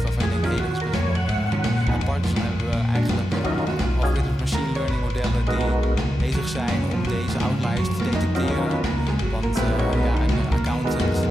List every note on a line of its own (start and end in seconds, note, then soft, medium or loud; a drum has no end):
0.00 0.20 A#1 medium
0.07 ride medium
0.20 0.56 F2 medium
0.20 0.44 G#4 medium
0.20 kick soft
0.20 snare medium
0.20 hi-hat pedal medium
0.20 ride medium
0.43 0.56 D#3 medium
0.43 0.56 F#3 medium
0.43 0.56 C#4 medium
0.43 0.56 F4 medium
0.43 0.58 F4 loud
0.43 ride medium
0.57 0.92 D#2 medium
0.57 0.81 F#4 medium
0.57 kick soft
0.57 ride medium
0.80 0.94 A#4 medium
0.80 ride medium
0.93 1.28 F2 loud
0.93 1.16 C#5 medium
0.93 kick soft
0.93 snare medium
0.93 hi-hat pedal medium
0.93 ride medium
1.15 1.97 F#5 loud
1.15 ride medium
1.29 1.64 G#2 loud
1.29 kick soft
1.29 ride medium
1.52 1.64 D#3 medium
1.52 1.64 F#3 medium
1.52 1.64 C#4 medium
1.52 1.65 F4 medium
1.52 ride soft
1.64 2.00 A#2 loud
1.64 kick soft
1.64 snare medium
1.64 hi-hat pedal medium
1.64 ride medium
1.86 2.00 F3 medium
1.86 2.00 B3 medium
1.86 2.00 D#4 medium
1.86 2.00 G#4 medium
1.86 kick medium
1.86 ride medium
2.00 2.36 F2 medium
2.00 kick soft
2.00 ride medium
2.23 snare medium
2.23 ride medium
2.36 2.48 G#2 loud
2.36 kick soft
2.36 snare medium
2.36 hi-hat pedal medium
2.36 ride medium
2.47 2.60 F2 medium
2.59 2.71 D#2 medium
2.59 ride medium
2.72 3.07 A#2 medium
2.72 kick soft
2.72 ride medium
2.95 3.07 G#3 medium
2.95 3.07 D4 medium
2.95 3.08 F#4 medium
2.95 ride medium
3.09 3.44 F#2 loud
3.09 kick soft
3.09 snare medium
3.09 hi-hat pedal medium
3.09 ride medium
3.32 3.43 D#3 medium
3.32 3.44 F#3 medium
3.32 3.44 C#4 medium
3.32 3.44 F4 medium
3.32 snare medium
3.32 ride medium
3.44 3.80 D#2 medium
3.44 3.65 F#3 medium
3.44 3.65 C#4 medium
3.44 3.65 D#4 medium
3.44 3.68 D#4 medium
3.44 3.66 F4 medium
3.44 3.66 A#4 medium
3.44 kick soft
3.44 ride medium
3.57 snare soft
3.67 3.81 F#4 medium
3.67 snare soft
3.67 ride soft
3.79 4.15 B1 medium
3.79 4.36 F4 medium
3.79 kick soft
3.79 snare medium
3.79 hi-hat pedal medium
3.79 ride medium
4.02 4.15 F#3 medium
4.02 4.15 C#4 medium
4.02 4.15 D#4 medium
4.02 4.15 F4 medium
4.02 4.16 G#4 medium
4.02 ride soft
4.15 4.51 C#2 medium
4.15 kick soft
4.15 ride medium
4.39 ride soft
4.52 4.87 D#2 medium
4.52 4.75 A#4 medium
4.52 kick soft
4.52 snare medium
4.52 hi-hat pedal medium
4.52 ride medium
4.75 4.89 C#5 loud
4.75 ride medium
4.88 5.23 G#1 medium
4.88 5.44 B4 medium
4.88 kick soft
4.88 ride medium
5.10 ride soft
5.24 5.59 A#1 medium
5.24 kick soft
5.24 snare medium
5.24 hi-hat pedal medium
5.24 ride medium
5.47 5.94 G#3 medium
5.47 5.94 B3 medium
5.47 5.94 D#4 medium
5.47 5.95 F#4 medium
5.47 5.95 A#4 medium
5.47 ride soft
5.60 5.95 B1 medium
5.60 kick soft
5.60 ride medium
5.83 ride soft
5.97 6.31 C#2 medium
5.97 kick soft
5.97 snare medium
5.97 hi-hat pedal medium
5.97 ride medium
6.20 kick medium
6.20 ride medium
6.32 6.54 D#2 medium
6.32 6.56 F#3 medium
6.32 6.56 F#4 medium
6.32 kick soft
6.32 ride medium
6.55 6.62 D#2 soft
6.55 6.69 A#2 soft
6.55 6.69 A#3 medium
6.55 ride soft
6.68 7.04 F#2 medium
6.68 6.92 C#3 medium
6.68 6.92 C#4 medium
6.68 kick soft
6.68 snare medium
6.68 hi-hat pedal medium
6.68 ride medium
6.91 7.05 F3 medium
6.91 7.05 F4 medium
6.91 ride soft
7.05 7.16 A#2 medium
7.05 7.28 F#3 medium
7.05 7.28 F#4 loud
7.05 kick soft
7.05 ride medium
7.16 7.28 F#2 medium
7.27 7.39 D#2 medium
7.27 7.41 A#2 soft
7.27 7.41 A#3 soft
7.27 snare medium
7.27 ride soft
7.40 7.75 G#2 medium
7.40 7.64 C#3 medium
7.40 7.64 C#4 medium
7.40 kick soft
7.40 snare medium
7.40 hi-hat pedal medium
7.40 ride medium
7.63 7.77 F3 medium
7.63 7.77 F4 medium
7.63 ride medium
7.77 8.11 F#2 medium
7.77 8.00 F#3 medium
7.77 8.00 F#4 medium
7.77 kick soft
7.77 ride medium
7.88 snare soft
8.00 8.12 A#3 medium
8.00 8.12 A#4 medium
8.00 snare soft
8.00 ride soft
8.12 8.47 F2 medium
8.12 8.36 D#4 medium
8.12 8.36 D#5 medium
8.12 kick soft
8.12 snare medium
8.12 hi-hat pedal medium
8.12 ride medium
8.35 8.82 F#3 medium
8.35 8.49 C4 medium
8.35 8.82 C#4 medium
8.35 8.82 D#4 medium
8.35 8.82 F4 medium
8.35 8.82 A#4 medium
8.35 8.49 C5 medium
8.35 ride soft
8.48 8.83 D#2 medium
8.48 8.72 C#4 medium
8.48 8.72 C#5 loud
8.48 kick soft
8.48 ride medium
8.71 8.85 B3 medium
8.71 8.85 B4 medium
8.71 ride soft
8.84 9.19 C#2 medium
8.84 9.08 A#3 medium
8.84 9.07 A#4 medium
8.84 kick soft
8.84 snare medium
8.84 hi-hat pedal medium
8.84 ride medium
9.06 9.21 G#3 medium
9.06 9.21 G#4 medium
9.06 snare soft
9.06 ride medium
9.19 9.55 G#1 medium
9.19 9.44 F#3 medium
9.19 9.43 F#4 medium
9.19 kick soft
9.19 ride medium
9.43 9.56 A#3 medium
9.43 9.56 A#4 medium
9.43 ride soft
9.55 9.91 A#1 medium
9.55 9.76 A3 medium
9.55 9.79 B3 medium
9.55 9.76 C4 medium
9.55 9.76 E4 medium
9.55 9.77 G4 medium
9.55 9.77 B4 medium
9.55 9.78 B4 medium
9.55 kick soft
9.55 snare medium
9.55 hi-hat pedal medium
9.55 ride medium
9.77 10.09 G#3 medium
9.77 10.10 B3 medium
9.77 9.92 C#4 medium
9.77 10.10 D#4 medium
9.77 10.10 F#4 medium
9.77 10.10 A#4 medium
9.77 9.92 C#5 loud
9.77 ride medium
9.92 10.27 B1 medium
9.92 10.15 B3 medium
9.92 10.15 B4 medium
9.92 kick soft
9.92 ride medium
10.14 10.28 D#3 medium
10.14 10.27 D#4 medium
10.14 ride medium
10.29 10.49 C#2 medium
10.29 10.52 F#3 medium
10.29 10.51 F#4 medium
10.29 kick soft
10.29 snare medium
10.29 hi-hat pedal medium
10.29 ride medium
10.51 10.57 C#2 soft
10.51 10.65 A#3 medium
10.51 10.64 A#4 medium
10.51 kick medium
10.51 ride medium
10.64 10.99 D#2 medium
10.64 10.99 B3 medium
10.64 10.99 B4 medium
10.64 kick soft
10.64 ride medium
10.84 11.30 G#3 medium
10.84 11.30 B3 medium
10.84 11.30 D#4 medium
10.84 11.30 F#4 medium
10.84 11.30 A#4 medium
10.84 ride soft
10.99 11.30 F2 medium
10.99 kick soft
10.99 snare medium
10.99 hi-hat pedal medium
10.99 ride medium
11.23 snare soft
11.23 ride medium